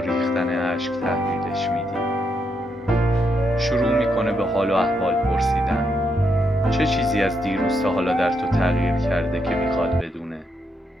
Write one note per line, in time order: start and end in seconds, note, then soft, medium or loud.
0.00 0.51 G2 soft
0.00 0.51 G3 soft
0.00 0.07 C4 medium
0.00 0.08 E4 medium
0.00 0.09 G4 medium
0.00 0.24 D5 medium
0.07 0.97 C4 medium
0.07 0.97 E4 soft
0.07 0.98 G4 medium
0.55 0.60 D5 medium
0.59 0.99 C5 medium
1.02 2.39 G2 soft
1.02 2.38 D3 soft
1.02 1.91 B3 medium
1.02 1.91 D4 medium
1.02 1.92 G4 medium
1.02 1.46 G5 medium
1.49 1.97 F5 medium
1.94 2.84 B3 medium
1.94 2.84 D4 medium
1.94 2.85 G4 medium
1.94 2.66 G5 medium
2.88 5.19 A#1 medium
2.88 4.26 A#2 medium
2.88 4.26 F3 medium
2.88 3.78 A#3 medium
2.88 3.78 D4 soft
2.88 3.78 F4 medium
3.36 4.32 D5 medium
3.82 4.71 A#3 medium
3.82 4.71 D4 soft
3.82 4.72 E4 medium
4.31 4.36 F5 medium
4.35 4.79 E5 medium
4.75 5.65 A#3 medium
4.75 5.66 D4 medium
4.75 5.66 F4 medium
4.75 5.27 F5 medium
5.23 5.67 C2 medium
5.23 5.72 G5 medium
5.70 6.14 D2 medium
5.70 6.59 A#3 medium
5.70 6.59 D4 medium
5.70 6.60 F4 medium
5.70 5.77 G5 medium
5.76 6.18 F5 medium
6.17 6.64 G1 medium
6.17 6.68 E5 medium
6.64 8.48 A1 medium
6.64 8.01 A2 soft
6.64 7.53 A3 medium
6.64 7.54 C4 medium
6.64 7.54 F4 medium
6.64 7.79 F5 medium
7.57 8.46 A3 medium
7.57 8.47 C4 medium
7.57 8.47 D4 medium
8.07 8.50 G5 medium
8.51 9.88 A1 medium
8.51 9.41 A3 medium
8.51 9.41 C4 medium
8.51 9.42 F4 medium
8.56 8.98 F5 medium
9.03 9.44 D5 medium
9.46 10.01 A3 medium
9.46 10.01 C4 soft
9.46 10.01 F4 medium
9.46 10.01 E5 medium
9.92 10.01 F1 medium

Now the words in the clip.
ریختن اشک تحویلش میدی. شروع می‌کنه به حال و احوال پرسیدن. چه چیزی از دیروز تا حالا در تو تغییر کرده که می‌خواد بدونه؟